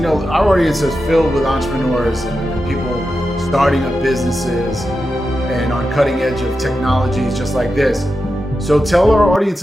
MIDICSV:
0, 0, Header, 1, 12, 480
1, 0, Start_track
1, 0, Tempo, 540541
1, 361, Time_signature, 4, 2, 24, 8
1, 8309, End_track
2, 0, Start_track
2, 0, Title_t, "Violin section"
2, 0, Program_c, 0, 48
2, 356, Note_on_c, 0, 83, 92
2, 1283, Note_off_c, 0, 83, 0
2, 1320, Note_on_c, 0, 81, 74
2, 1800, Note_off_c, 0, 81, 0
2, 1801, Note_on_c, 0, 79, 80
2, 2153, Note_off_c, 0, 79, 0
2, 2171, Note_on_c, 0, 77, 79
2, 2278, Note_on_c, 0, 84, 94
2, 2283, Note_off_c, 0, 77, 0
2, 3239, Note_off_c, 0, 84, 0
2, 3239, Note_on_c, 0, 80, 88
2, 3711, Note_off_c, 0, 80, 0
2, 3722, Note_on_c, 0, 80, 82
2, 4192, Note_off_c, 0, 80, 0
2, 4193, Note_on_c, 0, 79, 94
2, 5157, Note_off_c, 0, 79, 0
2, 5157, Note_on_c, 0, 76, 82
2, 6117, Note_on_c, 0, 74, 67
2, 6119, Note_off_c, 0, 76, 0
2, 7559, Note_off_c, 0, 74, 0
2, 8309, End_track
3, 0, Start_track
3, 0, Title_t, "Violin section"
3, 0, Program_c, 1, 48
3, 0, Note_on_c, 1, 67, 54
3, 0, Note_on_c, 1, 71, 55
3, 326, Note_off_c, 1, 67, 0
3, 326, Note_off_c, 1, 71, 0
3, 373, Note_on_c, 1, 74, 63
3, 374, Note_on_c, 1, 69, 64
3, 2284, Note_on_c, 1, 72, 67
3, 2285, Note_on_c, 1, 68, 67
3, 2287, Note_off_c, 1, 69, 0
3, 2287, Note_off_c, 1, 74, 0
3, 4203, Note_off_c, 1, 68, 0
3, 4206, Note_on_c, 1, 67, 63
3, 6087, Note_off_c, 1, 72, 0
3, 6119, Note_on_c, 1, 71, 54
3, 7830, Note_off_c, 1, 67, 0
3, 7862, Note_off_c, 1, 71, 0
3, 8037, Note_on_c, 1, 77, 60
3, 8039, Note_on_c, 1, 81, 58
3, 8108, Note_off_c, 1, 77, 0
3, 8110, Note_off_c, 1, 81, 0
3, 8279, Note_on_c, 1, 81, 50
3, 8281, Note_on_c, 1, 77, 47
3, 8309, Note_off_c, 1, 77, 0
3, 8309, Note_off_c, 1, 81, 0
3, 8309, End_track
4, 0, Start_track
4, 0, Title_t, "Grand piano"
4, 0, Program_c, 2, 0
4, 0, Control_c, 2, 64, 127
4, 373, Note_on_c, 2, 57, 33
4, 374, Note_on_c, 2, 69, 41
4, 378, Control_c, 2, 64, 0
4, 540, Control_c, 2, 64, 127
4, 1324, Note_on_c, 2, 72, 40
4, 1771, Note_off_c, 2, 57, 0
4, 1772, Note_off_c, 2, 69, 0
4, 2298, Control_c, 2, 64, 0
4, 2445, Control_c, 2, 64, 127
4, 2727, Note_off_c, 2, 72, 0
4, 3249, Note_on_c, 2, 74, 58
4, 3960, Note_on_c, 2, 55, 43
4, 3964, Note_on_c, 2, 67, 61
4, 4217, Control_c, 2, 64, 0
4, 4384, Control_c, 2, 64, 127
4, 4649, Note_off_c, 2, 74, 0
4, 4917, Note_on_c, 2, 69, 44
4, 5365, Note_off_c, 2, 55, 0
4, 5367, Note_off_c, 2, 67, 0
4, 6137, Control_c, 2, 64, 0
4, 6311, Control_c, 2, 64, 127
4, 6323, Note_off_c, 2, 69, 0
4, 8056, Control_c, 2, 64, 0
4, 8189, Control_c, 2, 64, 127
4, 8309, End_track
5, 0, Start_track
5, 0, Title_t, "Analog synth pad"
5, 0, Program_c, 3, 89
5, 0, Note_on_c, 3, 55, 60
5, 0, Note_on_c, 3, 59, 65
5, 0, Note_on_c, 3, 67, 69
5, 0, Note_on_c, 3, 74, 64
5, 364, Note_off_c, 3, 59, 0
5, 365, Note_off_c, 3, 67, 0
5, 367, Note_off_c, 3, 55, 0
5, 368, Note_on_c, 3, 69, 68
5, 369, Note_on_c, 3, 53, 73
5, 372, Note_on_c, 3, 57, 68
5, 2284, Note_off_c, 3, 69, 0
5, 2285, Note_off_c, 3, 74, 0
5, 2286, Note_on_c, 3, 68, 71
5, 2287, Note_off_c, 3, 57, 0
5, 2287, Note_on_c, 3, 72, 69
5, 2289, Note_on_c, 3, 60, 68
5, 4203, Note_off_c, 3, 68, 0
5, 4205, Note_off_c, 3, 53, 0
5, 4205, Note_on_c, 3, 67, 72
5, 4209, Note_on_c, 3, 64, 66
5, 6124, Note_off_c, 3, 72, 0
5, 6125, Note_off_c, 3, 60, 0
5, 6125, Note_off_c, 3, 64, 0
5, 6127, Note_on_c, 3, 74, 69
5, 6129, Note_on_c, 3, 59, 67
5, 6131, Note_on_c, 3, 50, 66
5, 8033, Note_off_c, 3, 74, 0
5, 8038, Note_on_c, 3, 69, 73
5, 8040, Note_on_c, 3, 57, 76
5, 8043, Note_off_c, 3, 67, 0
5, 8043, Note_on_c, 3, 53, 75
5, 8043, Note_on_c, 3, 74, 72
5, 8045, Note_off_c, 3, 59, 0
5, 8046, Note_off_c, 3, 50, 0
5, 8309, Note_off_c, 3, 53, 0
5, 8309, Note_off_c, 3, 57, 0
5, 8309, Note_off_c, 3, 69, 0
5, 8309, Note_off_c, 3, 74, 0
5, 8309, End_track
6, 0, Start_track
6, 0, Title_t, "Viola section"
6, 0, Program_c, 4, 48
6, 0, Note_on_c, 4, 55, 51
6, 0, Note_on_c, 4, 62, 60
6, 362, Note_off_c, 4, 55, 0
6, 364, Note_off_c, 4, 62, 0
6, 364, Note_on_c, 4, 53, 63
6, 367, Note_on_c, 4, 65, 65
6, 4167, Note_off_c, 4, 53, 0
6, 4168, Note_off_c, 4, 65, 0
6, 4201, Note_on_c, 4, 64, 73
6, 4202, Note_on_c, 4, 55, 69
6, 6085, Note_off_c, 4, 64, 0
6, 6124, Note_on_c, 4, 62, 57
6, 7828, Note_off_c, 4, 55, 0
6, 7830, Note_off_c, 4, 62, 0
6, 8039, Note_on_c, 4, 65, 61
6, 8040, Note_on_c, 4, 57, 58
6, 8110, Note_off_c, 4, 65, 0
6, 8112, Note_off_c, 4, 57, 0
6, 8309, End_track
7, 0, Start_track
7, 0, Title_t, "French horn section"
7, 0, Program_c, 5, 60
7, 0, Note_on_c, 5, 59, 56
7, 0, Note_on_c, 5, 62, 53
7, 317, Note_off_c, 5, 59, 0
7, 320, Note_off_c, 5, 62, 0
7, 364, Note_on_c, 5, 53, 57
7, 369, Note_on_c, 5, 57, 61
7, 2134, Note_off_c, 5, 57, 0
7, 2285, Note_on_c, 5, 56, 68
7, 4167, Note_off_c, 5, 56, 0
7, 4201, Note_on_c, 5, 55, 62
7, 5155, Note_on_c, 5, 64, 56
7, 5162, Note_off_c, 5, 53, 0
7, 6118, Note_off_c, 5, 64, 0
7, 6118, Note_on_c, 5, 59, 58
7, 7765, Note_off_c, 5, 55, 0
7, 7765, Note_off_c, 5, 59, 0
7, 8026, Note_on_c, 5, 62, 90
7, 8309, Note_off_c, 5, 62, 0
7, 8309, End_track
8, 0, Start_track
8, 0, Title_t, "Analog synth bass"
8, 0, Program_c, 6, 38
8, 125, Note_on_c, 6, 55, 51
8, 267, Note_off_c, 6, 55, 0
8, 359, Note_on_c, 6, 38, 90
8, 504, Note_off_c, 6, 38, 0
8, 600, Note_on_c, 6, 50, 55
8, 744, Note_off_c, 6, 50, 0
8, 844, Note_on_c, 6, 38, 55
8, 987, Note_off_c, 6, 38, 0
8, 1077, Note_on_c, 6, 38, 50
8, 1222, Note_off_c, 6, 38, 0
8, 1323, Note_on_c, 6, 38, 75
8, 1466, Note_off_c, 6, 38, 0
8, 1566, Note_on_c, 6, 50, 58
8, 1708, Note_off_c, 6, 50, 0
8, 1808, Note_on_c, 6, 38, 62
8, 1950, Note_off_c, 6, 38, 0
8, 2049, Note_on_c, 6, 50, 58
8, 2190, Note_off_c, 6, 50, 0
8, 2292, Note_on_c, 6, 41, 85
8, 2433, Note_off_c, 6, 41, 0
8, 2527, Note_on_c, 6, 53, 56
8, 2669, Note_off_c, 6, 53, 0
8, 2765, Note_on_c, 6, 41, 55
8, 2908, Note_off_c, 6, 41, 0
8, 3002, Note_on_c, 6, 41, 57
8, 3145, Note_off_c, 6, 41, 0
8, 3246, Note_on_c, 6, 41, 84
8, 3388, Note_off_c, 6, 41, 0
8, 3485, Note_on_c, 6, 53, 59
8, 3628, Note_off_c, 6, 53, 0
8, 3725, Note_on_c, 6, 41, 63
8, 3868, Note_off_c, 6, 41, 0
8, 3968, Note_on_c, 6, 53, 61
8, 4110, Note_off_c, 6, 53, 0
8, 4206, Note_on_c, 6, 36, 90
8, 4349, Note_off_c, 6, 36, 0
8, 4453, Note_on_c, 6, 48, 61
8, 4593, Note_off_c, 6, 48, 0
8, 4690, Note_on_c, 6, 36, 58
8, 4831, Note_off_c, 6, 36, 0
8, 4932, Note_on_c, 6, 36, 60
8, 5073, Note_off_c, 6, 36, 0
8, 5170, Note_on_c, 6, 36, 74
8, 5311, Note_off_c, 6, 36, 0
8, 5408, Note_on_c, 6, 48, 58
8, 5550, Note_off_c, 6, 48, 0
8, 5648, Note_on_c, 6, 36, 65
8, 5790, Note_off_c, 6, 36, 0
8, 5881, Note_on_c, 6, 48, 55
8, 6025, Note_off_c, 6, 48, 0
8, 6121, Note_on_c, 6, 43, 88
8, 6265, Note_off_c, 6, 43, 0
8, 6362, Note_on_c, 6, 55, 54
8, 6505, Note_off_c, 6, 55, 0
8, 6598, Note_on_c, 6, 43, 58
8, 6743, Note_off_c, 6, 43, 0
8, 6834, Note_on_c, 6, 43, 54
8, 6980, Note_off_c, 6, 43, 0
8, 7079, Note_on_c, 6, 43, 83
8, 7223, Note_off_c, 6, 43, 0
8, 7321, Note_on_c, 6, 55, 58
8, 7465, Note_off_c, 6, 55, 0
8, 7560, Note_on_c, 6, 43, 60
8, 7704, Note_off_c, 6, 43, 0
8, 7803, Note_on_c, 6, 55, 56
8, 7946, Note_off_c, 6, 55, 0
8, 8045, Note_on_c, 6, 38, 101
8, 8187, Note_off_c, 6, 38, 0
8, 8309, End_track
9, 0, Start_track
9, 0, Title_t, "Cello section"
9, 0, Program_c, 7, 48
9, 0, Note_on_c, 7, 43, 52
9, 325, Note_off_c, 7, 43, 0
9, 366, Note_on_c, 7, 38, 59
9, 2283, Note_off_c, 7, 38, 0
9, 2287, Note_on_c, 7, 41, 66
9, 4202, Note_on_c, 7, 48, 69
9, 4204, Note_off_c, 7, 41, 0
9, 6086, Note_off_c, 7, 48, 0
9, 6123, Note_on_c, 7, 43, 55
9, 7864, Note_off_c, 7, 43, 0
9, 8040, Note_on_c, 7, 38, 69
9, 8309, Note_off_c, 7, 38, 0
9, 8309, End_track
10, 0, Start_track
10, 0, Title_t, "Double bass section"
10, 0, Program_c, 8, 48
10, 8038, Note_on_c, 8, 38, 69
10, 8309, Note_off_c, 8, 38, 0
10, 8309, End_track
11, 0, Start_track
11, 0, Title_t, "Detuned saw bass"
11, 0, Program_c, 10, 39
11, 0, Note_on_c, 10, 31, 59
11, 367, Note_on_c, 10, 26, 63
11, 380, Note_off_c, 10, 31, 0
11, 2284, Note_on_c, 10, 29, 61
11, 2297, Note_off_c, 10, 26, 0
11, 4202, Note_on_c, 10, 36, 61
11, 4216, Note_off_c, 10, 29, 0
11, 6122, Note_on_c, 10, 31, 59
11, 6135, Note_off_c, 10, 36, 0
11, 8032, Note_off_c, 10, 31, 0
11, 8038, Note_on_c, 10, 26, 71
11, 8309, Note_off_c, 10, 26, 0
11, 8309, End_track
12, 0, Start_track
12, 0, Title_t, "Taiko and cinematic ensemble drums"
12, 121, Note_on_c, 9, 43, 86
12, 210, Note_off_c, 9, 43, 0
12, 360, Note_on_c, 9, 41, 85
12, 449, Note_off_c, 9, 41, 0
12, 2277, Note_on_c, 9, 41, 89
12, 2365, Note_off_c, 9, 41, 0
12, 4200, Note_on_c, 9, 41, 86
12, 4289, Note_off_c, 9, 41, 0
12, 6122, Note_on_c, 9, 41, 85
12, 6210, Note_off_c, 9, 41, 0
12, 7320, Note_on_c, 9, 48, 64
12, 7409, Note_off_c, 9, 48, 0
12, 7559, Note_on_c, 9, 47, 78
12, 7648, Note_off_c, 9, 47, 0
12, 7800, Note_on_c, 9, 43, 86
12, 7889, Note_off_c, 9, 43, 0
12, 8039, Note_on_c, 9, 41, 96
12, 8128, Note_off_c, 9, 41, 0
12, 8276, Note_on_c, 9, 45, 42
12, 8309, Note_off_c, 9, 45, 0
12, 8309, End_track
0, 0, End_of_file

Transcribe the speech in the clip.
know our audience is filled with entrepreneurs and, and people starting up businesses and on cutting edge of technologies just like this so tell our audience